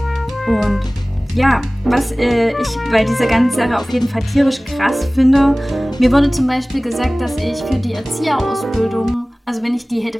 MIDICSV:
0, 0, Header, 1, 6, 480
1, 0, Start_track
1, 0, Key_signature, -2, "major"
1, 0, Tempo, 338409
1, 396, Time_signature, 4, 2, 24, 8
1, 12963, End_track
2, 0, Start_track
2, 0, Title_t, "Muted trumpet"
2, 0, Program_c, 0, 59
2, 0, Note_on_c, 0, 70, 79
2, 419, Note_on_c, 0, 72, 75
2, 440, Note_off_c, 0, 70, 0
2, 1190, Note_off_c, 0, 72, 0
2, 3600, Note_on_c, 0, 74, 106
2, 3795, Note_on_c, 0, 70, 87
2, 3816, Note_off_c, 0, 74, 0
2, 4257, Note_on_c, 0, 72, 88
2, 4278, Note_off_c, 0, 70, 0
2, 5029, Note_off_c, 0, 72, 0
2, 12963, End_track
3, 0, Start_track
3, 0, Title_t, "Grand piano"
3, 0, Program_c, 1, 0
3, 2616, Note_on_c, 1, 58, 82
3, 2631, Note_on_c, 1, 62, 72
3, 2633, Note_on_c, 1, 65, 78
3, 2639, Note_on_c, 1, 67, 76
3, 2650, Note_on_c, 1, 69, 87
3, 2777, Note_off_c, 1, 58, 0
3, 2784, Note_off_c, 1, 62, 0
3, 2785, Note_off_c, 1, 65, 0
3, 2788, Note_off_c, 1, 67, 0
3, 2793, Note_off_c, 1, 69, 0
3, 3084, Note_on_c, 1, 58, 67
3, 3094, Note_on_c, 1, 62, 65
3, 3098, Note_on_c, 1, 65, 60
3, 3106, Note_on_c, 1, 67, 61
3, 3108, Note_on_c, 1, 69, 76
3, 3251, Note_off_c, 1, 58, 0
3, 3255, Note_off_c, 1, 62, 0
3, 3258, Note_off_c, 1, 65, 0
3, 3262, Note_off_c, 1, 67, 0
3, 3262, Note_off_c, 1, 69, 0
3, 4527, Note_on_c, 1, 58, 85
3, 4527, Note_on_c, 1, 62, 73
3, 4538, Note_on_c, 1, 63, 76
3, 4542, Note_on_c, 1, 67, 76
3, 4548, Note_on_c, 1, 72, 85
3, 4692, Note_off_c, 1, 58, 0
3, 4692, Note_off_c, 1, 62, 0
3, 4698, Note_off_c, 1, 63, 0
3, 4699, Note_off_c, 1, 67, 0
3, 4702, Note_off_c, 1, 72, 0
3, 5009, Note_on_c, 1, 57, 75
3, 5014, Note_on_c, 1, 63, 65
3, 5016, Note_on_c, 1, 65, 63
3, 5024, Note_on_c, 1, 68, 63
3, 5034, Note_on_c, 1, 75, 72
3, 5173, Note_off_c, 1, 57, 0
3, 5175, Note_off_c, 1, 63, 0
3, 5176, Note_off_c, 1, 65, 0
3, 5180, Note_off_c, 1, 68, 0
3, 5185, Note_off_c, 1, 75, 0
3, 6927, Note_on_c, 1, 58, 73
3, 6932, Note_on_c, 1, 62, 67
3, 6938, Note_on_c, 1, 65, 66
3, 6945, Note_on_c, 1, 69, 64
3, 6948, Note_on_c, 1, 72, 82
3, 7092, Note_off_c, 1, 58, 0
3, 7095, Note_off_c, 1, 62, 0
3, 7098, Note_off_c, 1, 65, 0
3, 7101, Note_off_c, 1, 69, 0
3, 7103, Note_off_c, 1, 72, 0
3, 7594, Note_on_c, 1, 58, 63
3, 7605, Note_on_c, 1, 62, 64
3, 7609, Note_on_c, 1, 65, 59
3, 7615, Note_on_c, 1, 69, 59
3, 7623, Note_on_c, 1, 74, 71
3, 8075, Note_off_c, 1, 58, 0
3, 8076, Note_off_c, 1, 65, 0
3, 8080, Note_off_c, 1, 62, 0
3, 8084, Note_on_c, 1, 56, 60
3, 8086, Note_off_c, 1, 69, 0
3, 8090, Note_off_c, 1, 74, 0
3, 8097, Note_on_c, 1, 63, 55
3, 8098, Note_on_c, 1, 65, 53
3, 8103, Note_on_c, 1, 67, 58
3, 8113, Note_on_c, 1, 72, 68
3, 8353, Note_off_c, 1, 56, 0
3, 8359, Note_off_c, 1, 63, 0
3, 8360, Note_off_c, 1, 65, 0
3, 8362, Note_off_c, 1, 67, 0
3, 8367, Note_off_c, 1, 72, 0
3, 9813, Note_on_c, 1, 58, 73
3, 9817, Note_on_c, 1, 63, 71
3, 9818, Note_on_c, 1, 65, 63
3, 9831, Note_on_c, 1, 67, 66
3, 9837, Note_on_c, 1, 75, 75
3, 9975, Note_off_c, 1, 58, 0
3, 9977, Note_off_c, 1, 63, 0
3, 9978, Note_off_c, 1, 65, 0
3, 9984, Note_off_c, 1, 67, 0
3, 9987, Note_off_c, 1, 75, 0
3, 10757, Note_on_c, 1, 58, 68
3, 10766, Note_on_c, 1, 63, 63
3, 10779, Note_on_c, 1, 65, 63
3, 10784, Note_on_c, 1, 74, 73
3, 10786, Note_on_c, 1, 67, 65
3, 10927, Note_off_c, 1, 58, 0
3, 10931, Note_off_c, 1, 63, 0
3, 10938, Note_off_c, 1, 65, 0
3, 10940, Note_off_c, 1, 74, 0
3, 10941, Note_off_c, 1, 67, 0
3, 11416, Note_on_c, 1, 58, 61
3, 11425, Note_on_c, 1, 63, 54
3, 11433, Note_on_c, 1, 65, 52
3, 11442, Note_on_c, 1, 67, 58
3, 11449, Note_on_c, 1, 69, 67
3, 11905, Note_off_c, 1, 58, 0
3, 11909, Note_off_c, 1, 63, 0
3, 11913, Note_off_c, 1, 65, 0
3, 11918, Note_off_c, 1, 67, 0
3, 11921, Note_off_c, 1, 69, 0
3, 12205, Note_on_c, 1, 57, 81
3, 12218, Note_on_c, 1, 60, 77
3, 12224, Note_on_c, 1, 63, 73
3, 12235, Note_on_c, 1, 67, 73
3, 12235, Note_on_c, 1, 71, 87
3, 12370, Note_off_c, 1, 57, 0
3, 12376, Note_off_c, 1, 60, 0
3, 12379, Note_off_c, 1, 63, 0
3, 12385, Note_off_c, 1, 67, 0
3, 12385, Note_off_c, 1, 71, 0
3, 12963, End_track
4, 0, Start_track
4, 0, Title_t, "Trombone"
4, 0, Program_c, 2, 57
4, 6179, Note_on_c, 2, 60, 73
4, 6450, Note_off_c, 2, 60, 0
4, 6480, Note_on_c, 2, 57, 50
4, 6640, Note_on_c, 2, 62, 86
4, 6661, Note_off_c, 2, 57, 0
4, 7118, Note_off_c, 2, 62, 0
4, 8088, Note_on_c, 2, 63, 86
4, 8364, Note_off_c, 2, 63, 0
4, 8382, Note_on_c, 2, 60, 52
4, 8563, Note_on_c, 2, 65, 78
4, 8584, Note_off_c, 2, 60, 0
4, 9040, Note_off_c, 2, 65, 0
4, 9994, Note_on_c, 2, 65, 81
4, 10299, Note_on_c, 2, 62, 81
4, 10321, Note_off_c, 2, 65, 0
4, 10465, Note_on_c, 2, 63, 92
4, 10486, Note_off_c, 2, 62, 0
4, 10950, Note_off_c, 2, 63, 0
4, 11901, Note_on_c, 2, 67, 101
4, 12189, Note_off_c, 2, 67, 0
4, 12247, Note_on_c, 2, 63, 56
4, 12434, Note_on_c, 2, 67, 88
4, 12455, Note_off_c, 2, 63, 0
4, 12893, Note_off_c, 2, 67, 0
4, 12963, End_track
5, 0, Start_track
5, 0, Title_t, "Upright bass"
5, 0, Program_c, 3, 32
5, 0, Note_on_c, 3, 37, 81
5, 376, Note_off_c, 3, 37, 0
5, 393, Note_on_c, 3, 33, 81
5, 860, Note_off_c, 3, 33, 0
5, 873, Note_on_c, 3, 31, 84
5, 1340, Note_off_c, 3, 31, 0
5, 1357, Note_on_c, 3, 30, 81
5, 1822, Note_off_c, 3, 30, 0
5, 1836, Note_on_c, 3, 29, 90
5, 2301, Note_off_c, 3, 29, 0
5, 2308, Note_on_c, 3, 31, 76
5, 2778, Note_off_c, 3, 31, 0
5, 2785, Note_on_c, 3, 33, 84
5, 3256, Note_off_c, 3, 33, 0
5, 3266, Note_on_c, 3, 34, 77
5, 3736, Note_off_c, 3, 34, 0
5, 3750, Note_on_c, 3, 34, 83
5, 4218, Note_off_c, 3, 34, 0
5, 4229, Note_on_c, 3, 36, 77
5, 4698, Note_off_c, 3, 36, 0
5, 4707, Note_on_c, 3, 43, 82
5, 5176, Note_off_c, 3, 43, 0
5, 5188, Note_on_c, 3, 41, 82
5, 5657, Note_off_c, 3, 41, 0
5, 5678, Note_on_c, 3, 44, 84
5, 6138, Note_off_c, 3, 44, 0
5, 6146, Note_on_c, 3, 41, 77
5, 6616, Note_off_c, 3, 41, 0
5, 6629, Note_on_c, 3, 39, 79
5, 7098, Note_off_c, 3, 39, 0
5, 7105, Note_on_c, 3, 38, 72
5, 7576, Note_off_c, 3, 38, 0
5, 7590, Note_on_c, 3, 33, 84
5, 8059, Note_off_c, 3, 33, 0
5, 8070, Note_on_c, 3, 29, 75
5, 8539, Note_off_c, 3, 29, 0
5, 8551, Note_on_c, 3, 32, 72
5, 9013, Note_off_c, 3, 32, 0
5, 9021, Note_on_c, 3, 34, 78
5, 9494, Note_off_c, 3, 34, 0
5, 9507, Note_on_c, 3, 38, 80
5, 9968, Note_off_c, 3, 38, 0
5, 9976, Note_on_c, 3, 39, 81
5, 10447, Note_off_c, 3, 39, 0
5, 10456, Note_on_c, 3, 41, 79
5, 10615, Note_off_c, 3, 41, 0
5, 10615, Note_on_c, 3, 39, 58
5, 10774, Note_off_c, 3, 39, 0
5, 10782, Note_on_c, 3, 38, 61
5, 10937, Note_off_c, 3, 38, 0
5, 10945, Note_on_c, 3, 43, 81
5, 11406, Note_off_c, 3, 43, 0
5, 11414, Note_on_c, 3, 46, 77
5, 11889, Note_off_c, 3, 46, 0
5, 11902, Note_on_c, 3, 45, 81
5, 12373, Note_off_c, 3, 45, 0
5, 12387, Note_on_c, 3, 43, 81
5, 12855, Note_off_c, 3, 43, 0
5, 12865, Note_on_c, 3, 38, 76
5, 12963, Note_off_c, 3, 38, 0
5, 12963, End_track
6, 0, Start_track
6, 0, Title_t, "Drums"
6, 216, Note_on_c, 9, 51, 49
6, 358, Note_off_c, 9, 51, 0
6, 399, Note_on_c, 9, 36, 22
6, 410, Note_on_c, 9, 51, 64
6, 541, Note_off_c, 9, 36, 0
6, 552, Note_off_c, 9, 51, 0
6, 705, Note_on_c, 9, 36, 51
6, 847, Note_off_c, 9, 36, 0
6, 879, Note_on_c, 9, 36, 23
6, 883, Note_on_c, 9, 44, 51
6, 883, Note_on_c, 9, 51, 73
6, 1021, Note_off_c, 9, 36, 0
6, 1024, Note_off_c, 9, 44, 0
6, 1024, Note_off_c, 9, 51, 0
6, 1188, Note_on_c, 9, 51, 48
6, 1191, Note_on_c, 9, 38, 50
6, 1330, Note_off_c, 9, 51, 0
6, 1333, Note_off_c, 9, 38, 0
6, 1356, Note_on_c, 9, 51, 59
6, 1359, Note_on_c, 9, 36, 19
6, 1359, Note_on_c, 9, 38, 39
6, 1498, Note_off_c, 9, 51, 0
6, 1501, Note_off_c, 9, 36, 0
6, 1501, Note_off_c, 9, 38, 0
6, 1661, Note_on_c, 9, 36, 53
6, 1802, Note_off_c, 9, 36, 0
6, 1833, Note_on_c, 9, 44, 55
6, 1833, Note_on_c, 9, 51, 76
6, 1837, Note_on_c, 9, 36, 17
6, 1975, Note_off_c, 9, 44, 0
6, 1975, Note_off_c, 9, 51, 0
6, 1979, Note_off_c, 9, 36, 0
6, 2135, Note_on_c, 9, 51, 53
6, 2277, Note_off_c, 9, 51, 0
6, 2311, Note_on_c, 9, 51, 69
6, 2314, Note_on_c, 9, 36, 20
6, 2453, Note_off_c, 9, 51, 0
6, 2456, Note_off_c, 9, 36, 0
6, 2791, Note_on_c, 9, 44, 54
6, 2791, Note_on_c, 9, 51, 75
6, 2793, Note_on_c, 9, 36, 22
6, 2933, Note_off_c, 9, 44, 0
6, 2933, Note_off_c, 9, 51, 0
6, 2935, Note_off_c, 9, 36, 0
6, 3271, Note_on_c, 9, 36, 26
6, 3271, Note_on_c, 9, 51, 55
6, 3413, Note_off_c, 9, 36, 0
6, 3413, Note_off_c, 9, 51, 0
6, 3751, Note_on_c, 9, 44, 61
6, 3751, Note_on_c, 9, 51, 72
6, 3752, Note_on_c, 9, 36, 22
6, 3893, Note_off_c, 9, 44, 0
6, 3893, Note_off_c, 9, 51, 0
6, 3894, Note_off_c, 9, 36, 0
6, 4047, Note_on_c, 9, 51, 50
6, 4189, Note_off_c, 9, 51, 0
6, 4227, Note_on_c, 9, 51, 65
6, 4230, Note_on_c, 9, 36, 25
6, 4369, Note_off_c, 9, 51, 0
6, 4372, Note_off_c, 9, 36, 0
6, 4393, Note_on_c, 9, 38, 27
6, 4535, Note_off_c, 9, 38, 0
6, 4552, Note_on_c, 9, 38, 46
6, 4694, Note_off_c, 9, 38, 0
6, 4707, Note_on_c, 9, 44, 48
6, 4707, Note_on_c, 9, 51, 73
6, 4709, Note_on_c, 9, 36, 28
6, 4849, Note_off_c, 9, 44, 0
6, 4849, Note_off_c, 9, 51, 0
6, 4850, Note_off_c, 9, 36, 0
6, 5007, Note_on_c, 9, 51, 48
6, 5149, Note_off_c, 9, 51, 0
6, 5347, Note_on_c, 9, 38, 65
6, 5488, Note_off_c, 9, 38, 0
6, 5512, Note_on_c, 9, 38, 85
6, 5654, Note_off_c, 9, 38, 0
6, 5669, Note_on_c, 9, 44, 57
6, 5672, Note_on_c, 9, 38, 55
6, 5811, Note_off_c, 9, 44, 0
6, 5814, Note_off_c, 9, 38, 0
6, 5968, Note_on_c, 9, 49, 77
6, 5974, Note_on_c, 9, 36, 70
6, 6110, Note_off_c, 9, 49, 0
6, 6115, Note_off_c, 9, 36, 0
6, 6151, Note_on_c, 9, 36, 27
6, 6293, Note_off_c, 9, 36, 0
6, 6624, Note_on_c, 9, 44, 58
6, 6624, Note_on_c, 9, 51, 59
6, 6633, Note_on_c, 9, 36, 20
6, 6766, Note_off_c, 9, 44, 0
6, 6766, Note_off_c, 9, 51, 0
6, 6774, Note_off_c, 9, 36, 0
6, 6930, Note_on_c, 9, 51, 45
6, 7072, Note_off_c, 9, 51, 0
6, 7108, Note_on_c, 9, 51, 57
6, 7113, Note_on_c, 9, 36, 24
6, 7250, Note_off_c, 9, 51, 0
6, 7255, Note_off_c, 9, 36, 0
6, 7588, Note_on_c, 9, 44, 60
6, 7588, Note_on_c, 9, 51, 69
6, 7595, Note_on_c, 9, 36, 23
6, 7730, Note_off_c, 9, 44, 0
6, 7730, Note_off_c, 9, 51, 0
6, 7737, Note_off_c, 9, 36, 0
6, 7895, Note_on_c, 9, 51, 46
6, 8036, Note_off_c, 9, 51, 0
6, 8065, Note_on_c, 9, 51, 62
6, 8074, Note_on_c, 9, 36, 20
6, 8207, Note_off_c, 9, 51, 0
6, 8215, Note_off_c, 9, 36, 0
6, 8382, Note_on_c, 9, 38, 49
6, 8524, Note_off_c, 9, 38, 0
6, 8555, Note_on_c, 9, 36, 22
6, 8556, Note_on_c, 9, 44, 55
6, 8556, Note_on_c, 9, 51, 64
6, 8696, Note_off_c, 9, 36, 0
6, 8697, Note_off_c, 9, 44, 0
6, 8697, Note_off_c, 9, 51, 0
6, 8851, Note_on_c, 9, 51, 45
6, 8993, Note_off_c, 9, 51, 0
6, 9028, Note_on_c, 9, 51, 57
6, 9029, Note_on_c, 9, 36, 24
6, 9170, Note_off_c, 9, 51, 0
6, 9171, Note_off_c, 9, 36, 0
6, 9500, Note_on_c, 9, 44, 60
6, 9500, Note_on_c, 9, 51, 72
6, 9508, Note_on_c, 9, 36, 20
6, 9642, Note_off_c, 9, 44, 0
6, 9642, Note_off_c, 9, 51, 0
6, 9650, Note_off_c, 9, 36, 0
6, 9808, Note_on_c, 9, 51, 47
6, 9950, Note_off_c, 9, 51, 0
6, 9978, Note_on_c, 9, 51, 66
6, 9983, Note_on_c, 9, 36, 27
6, 10120, Note_off_c, 9, 51, 0
6, 10125, Note_off_c, 9, 36, 0
6, 10291, Note_on_c, 9, 38, 41
6, 10432, Note_off_c, 9, 38, 0
6, 10464, Note_on_c, 9, 36, 22
6, 10464, Note_on_c, 9, 44, 48
6, 10464, Note_on_c, 9, 51, 67
6, 10606, Note_off_c, 9, 36, 0
6, 10606, Note_off_c, 9, 44, 0
6, 10606, Note_off_c, 9, 51, 0
6, 10770, Note_on_c, 9, 51, 43
6, 10912, Note_off_c, 9, 51, 0
6, 10946, Note_on_c, 9, 36, 18
6, 10946, Note_on_c, 9, 51, 59
6, 11088, Note_off_c, 9, 36, 0
6, 11088, Note_off_c, 9, 51, 0
6, 11253, Note_on_c, 9, 38, 53
6, 11395, Note_off_c, 9, 38, 0
6, 11423, Note_on_c, 9, 36, 25
6, 11425, Note_on_c, 9, 44, 52
6, 11425, Note_on_c, 9, 51, 72
6, 11564, Note_off_c, 9, 36, 0
6, 11567, Note_off_c, 9, 44, 0
6, 11567, Note_off_c, 9, 51, 0
6, 11907, Note_on_c, 9, 36, 30
6, 11908, Note_on_c, 9, 51, 65
6, 12048, Note_off_c, 9, 36, 0
6, 12050, Note_off_c, 9, 51, 0
6, 12389, Note_on_c, 9, 44, 58
6, 12389, Note_on_c, 9, 51, 65
6, 12391, Note_on_c, 9, 36, 25
6, 12531, Note_off_c, 9, 44, 0
6, 12531, Note_off_c, 9, 51, 0
6, 12532, Note_off_c, 9, 36, 0
6, 12871, Note_on_c, 9, 36, 17
6, 12874, Note_on_c, 9, 51, 60
6, 12963, Note_off_c, 9, 36, 0
6, 12963, Note_off_c, 9, 51, 0
6, 12963, End_track
0, 0, End_of_file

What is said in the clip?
Und ja, was äh, ich bei dieser ganzen Sache auf jeden Fall tierisch krass finde, mir wurde zum Beispiel gesagt, dass ich für die Erzieherausbildung, also wenn ich die hätte